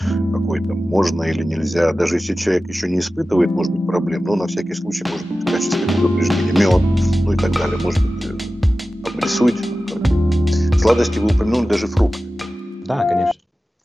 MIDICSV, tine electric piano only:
0, 0, Header, 1, 2, 480
1, 0, Start_track
1, 0, Key_signature, -1, "major"
1, 0, Tempo, 833333
1, 26, Time_signature, 4, 2, 24, 8
1, 7668, End_track
2, 0, Start_track
2, 0, Title_t, "Tine electric piano"
2, 0, Program_c, 0, 4
2, 3, Note_on_c, 0, 41, 58
2, 16, Note_on_c, 0, 55, 51
2, 30, Note_on_c, 0, 57, 52
2, 43, Note_on_c, 0, 60, 49
2, 61, Note_on_c, 0, 64, 59
2, 116, Control_c, 0, 64, 127
2, 1911, Note_off_c, 0, 41, 0
2, 1918, Note_off_c, 0, 55, 0
2, 1921, Note_on_c, 0, 53, 55
2, 1925, Note_off_c, 0, 57, 0
2, 1932, Note_off_c, 0, 60, 0
2, 1938, Note_on_c, 0, 55, 51
2, 1940, Note_off_c, 0, 64, 0
2, 1954, Control_c, 0, 64, 0
2, 1961, Note_on_c, 0, 60, 52
2, 1977, Note_on_c, 0, 64, 59
2, 2044, Control_c, 0, 64, 127
2, 2894, Note_off_c, 0, 60, 0
2, 2902, Note_off_c, 0, 64, 0
2, 3057, Note_on_c, 0, 62, 54
2, 3058, Note_on_c, 0, 57, 44
2, 3144, Note_off_c, 0, 62, 0
2, 3145, Note_off_c, 0, 57, 0
2, 3147, Note_on_c, 0, 65, 62
2, 3150, Note_on_c, 0, 60, 54
2, 3284, Note_off_c, 0, 65, 0
2, 3286, Note_off_c, 0, 60, 0
2, 3297, Note_on_c, 0, 67, 52
2, 3298, Note_on_c, 0, 62, 41
2, 3351, Note_off_c, 0, 53, 0
2, 3359, Note_off_c, 0, 55, 0
2, 3379, Note_on_c, 0, 42, 64
2, 3384, Note_on_c, 0, 56, 55
2, 3391, Note_on_c, 0, 58, 59
2, 3393, Control_c, 0, 64, 0
2, 3399, Note_on_c, 0, 61, 57
2, 3406, Note_on_c, 0, 64, 55
2, 3441, Note_off_c, 0, 64, 0
2, 3444, Note_on_c, 0, 65, 74
2, 3492, Control_c, 0, 64, 127
2, 3522, Note_off_c, 0, 67, 0
2, 3523, Note_off_c, 0, 62, 0
2, 3846, Note_on_c, 0, 55, 59
2, 3862, Note_off_c, 0, 42, 0
2, 3862, Note_on_c, 0, 57, 53
2, 3865, Note_off_c, 0, 56, 0
2, 3868, Note_off_c, 0, 58, 0
2, 3872, Note_off_c, 0, 61, 0
2, 3874, Control_c, 0, 64, 0
2, 3883, Note_on_c, 0, 60, 50
2, 3895, Note_off_c, 0, 65, 0
2, 3901, Note_on_c, 0, 63, 57
2, 3929, Note_off_c, 0, 63, 0
2, 3939, Note_on_c, 0, 64, 67
2, 3968, Control_c, 0, 64, 127
2, 5273, Note_off_c, 0, 55, 0
2, 5281, Note_off_c, 0, 57, 0
2, 5291, Note_off_c, 0, 60, 0
2, 5302, Note_on_c, 0, 55, 50
2, 5312, Note_on_c, 0, 56, 34
2, 5319, Note_off_c, 0, 64, 0
2, 5323, Note_on_c, 0, 60, 43
2, 5328, Note_on_c, 0, 67, 51
2, 5348, Note_on_c, 0, 57, 42
2, 5354, Note_off_c, 0, 56, 0
2, 5760, Note_off_c, 0, 55, 0
2, 5767, Note_on_c, 0, 55, 58
2, 5777, Note_off_c, 0, 60, 0
2, 5784, Note_on_c, 0, 60, 53
2, 5793, Control_c, 0, 64, 0
2, 5797, Note_off_c, 0, 67, 0
2, 5802, Note_on_c, 0, 62, 52
2, 5807, Note_off_c, 0, 57, 0
2, 5821, Note_on_c, 0, 65, 65
2, 5880, Control_c, 0, 64, 127
2, 7668, Note_off_c, 0, 55, 0
2, 7668, Note_off_c, 0, 60, 0
2, 7668, Note_off_c, 0, 62, 0
2, 7668, Note_off_c, 0, 65, 0
2, 7668, End_track
0, 0, End_of_file